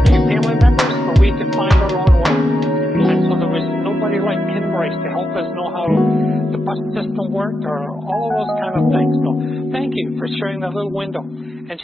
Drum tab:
HH |x-x-x-x-x-x-x-x-|----------------|----------------|----------------|
CP |----x----x--x---|----------------|----------------|----------------|
BD |o--o--o--o-o----|----------------|----------------|----------------|